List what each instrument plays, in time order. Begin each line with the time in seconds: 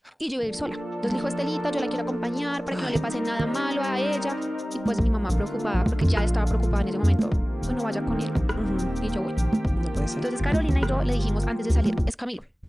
0.33 analog synth pad F3 A#3 D4 A4, cabasa
0.62 cabasa
0.78 cabasa
0.92 cabasa
1.21 cabasa
1.37 cabasa
1.50 cabasa
1.78 cabasa
1.95 cabasa
2.08 cabasa
2.24 cabasa
2.37 cabasa
2.54 cabasa
2.66 analog synth pad G3 C4 D#4 A#4, cabasa
2.95 low conga, cabasa
3.12 cabasa
3.25 cabasa
3.40 low conga
3.54 cabasa
3.71 cabasa
3.84 cabasa
4.13 cabasa
4.29 cabasa
4.42 cabasa
4.59 cabasa
4.71 cabasa
4.86 high conga, cabasa
4.99 analog synth bass A#1, analog synth pad D3 A3 A#3 F4, kick, cabasa
5.29 analog synth bass A#1, cabasa
5.46 cabasa
5.59 cabasa
5.74 analog synth bass A#1
5.86 kick, high conga, cabasa
6.01 analog synth bass F2, low conga, cabasa
6.16 analog synth bass A#1, cross-stick, cabasa
6.47 cabasa
6.63 cabasa
6.76 cabasa
7.03 analog synth bass F2, cabasa
7.19 high conga, cabasa
7.32 analog synth bass D#1, analog synth pad D#3 C4 G4, kick, cabasa
7.62 analog synth bass D#1, cabasa
7.79 cabasa
7.92 cabasa
8.07 analog synth bass D#1
8.21 cabasa
8.35 analog synth bass A#1, kick, low conga, cabasa
8.49 analog synth bass D#1, cross-stick, cabasa
8.79 cabasa
8.96 cabasa
9.09 cabasa
9.37 analog synth bass A#1, cabasa
9.53 high conga, cabasa
9.65 analog synth bass G1, analog synth pad F3, kick, cabasa
9.94 analog synth bass G1, cabasa
10.12 cabasa
10.25 cabasa
10.40 analog synth bass G1
10.52 kick, high conga, cabasa
10.69 analog synth bass D2, low conga, cabasa
10.81 analog synth bass G1, cross-stick, cabasa
11.12 cabasa
11.28 cabasa
11.41 cabasa
11.70 analog synth bass D2, cabasa
11.86 high conga, cabasa
11.98 analog synth bass F1, analog synth pad D#3 C4 F4, kick, cabasa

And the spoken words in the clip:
y yo voy a ir sola. Entonces Ujú. le dijo, Estelita, yo la quiero acompañar para que no le pase nada malo a ella. Y pues mi mamá preocupada, porque ya estaba preocupada en ese momento. Bueno, vaya con él. Y yo, bueno. No puede ser. Entonces Carolina y yo le dijimos antes de salir, es Camilo.